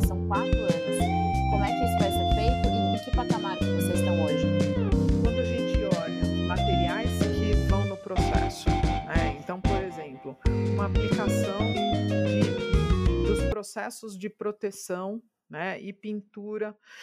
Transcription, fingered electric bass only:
0.03 0.32 F2 medium
1.00 1.30 F2 medium
1.33 1.63 C2 medium
1.83 2.12 F2 medium
2.15 2.30 F2 medium
2.31 2.46 C2 medium
2.48 2.62 F2 medium
2.64 2.93 G2 medium
3.61 3.90 G2 medium
3.94 4.23 G2 medium
4.43 4.72 G2 medium
4.76 4.90 G2 medium
4.92 5.07 G2 medium
5.09 5.23 G2 medium
5.25 5.54 F2 medium
6.22 6.51 F2 medium
6.55 6.84 C2 medium
7.05 7.33 F2 medium
7.37 7.51 F2 medium
7.53 7.68 C2 medium
7.70 7.84 G#2 medium
8.18 8.31 G1 medium
8.35 8.47 G1 medium
8.68 8.79 G1 medium
8.84 8.96 G1 medium
9.16 9.28 G1 medium
9.65 9.77 G1 medium
10.46 10.79 G#2 medium
10.79 10.93 F#2 medium
10.96 11.09 G#2 medium
11.11 muted fingered electric bass stroke soft
11.27 11.41 G#2 medium
11.60 11.74 G#2 medium
11.77 muted fingered electric bass stroke soft
11.92 12.50 G#2 medium
12.58 muted fingered electric bass stroke soft
12.74 12.88 D#2 medium
12.91 13.04 F#2 medium
13.06 13.35 B1 medium
13.39 13.52 B1 medium

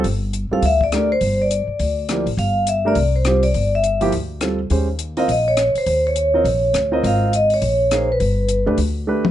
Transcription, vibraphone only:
0.53 0.63 F5 medium
0.66 0.82 E5 medium
0.84 1.12 D5 medium
1.12 1.41 C5 medium
1.42 2.24 D5 medium
2.39 2.65 F5 medium
2.69 2.88 E5 medium
2.88 3.14 D5 medium
3.16 3.41 C5 medium
3.43 3.73 D5 medium
3.75 4.01 E5 medium
5.20 5.30 F5 medium
5.32 5.48 D#5 medium
5.48 5.74 C#5 medium
5.78 6.07 C5 medium
6.07 6.89 C#5 medium
7.07 7.32 F5 medium
7.36 7.54 D#5 medium
7.54 7.93 C#5 medium
7.95 8.11 C5 medium
8.12 8.64 B4 medium

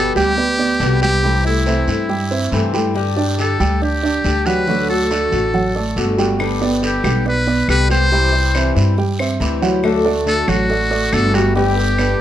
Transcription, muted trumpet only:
0.00 0.15 A4 loud
0.16 0.98 G4 loud
1.02 1.42 G4 loud
1.46 2.71 E4 medium
3.40 3.79 A4 medium
3.83 4.48 G4 medium
4.46 4.89 B4 loud
4.90 6.15 A4 medium
6.85 7.24 G4 medium
7.28 7.67 B4 medium
7.70 7.89 B4 loud
7.91 8.73 C5 loud
10.28 10.50 A4 loud
10.49 11.15 F#4 loud
11.13 11.36 A4 loud
11.34 11.55 F#4 medium
11.56 12.20 G4 medium

